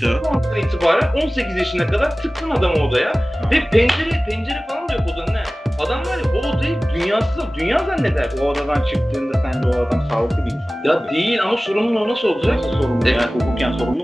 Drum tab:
HH |x-----x-----x-----x-----x-----x-----x-----x-----|x-----x-----x-x-x-x-----x-----x-----x-----x-----|x-----x-----x-----x-----x-----x-----x-----x-----|x-----x-----x-----x-----x-----x-x-x-x-----o-----|
CP |------------------------x-----------------------|------------------------x-----------------------|------------------------x-----------------------|------------------------x-----------------------|
BD |o--------o--------o-----------o-----------------|---------o--------------------o-----o-----------|o--------o--------o-----------o-----------------|---------o--------o-----------o-----------------|

HH |x-----x-----x-----x-----x-----x-----x-----x-----|x-----x-----x-x-x-x-----x-----x-----x-----x-----|x-----x-----x-----x-----x-----x-----x-----x-----|------------------------------------------------|
CP |------------------------x-----------------------|------------------------x-----------------------|------------------------x-----------------------|------------------------------------------------|
BD |o--------o--------o-----------o-----------------|---------o--------------------o-----o-----------|o--------o--------o-----------o-----------------|------------------------------------------------|

HH |x-----x-----x-----x-----x-----x-----x-----x-----|
CP |------------------------x-----------------------|
BD |o--------o--------o-----------o-----------------|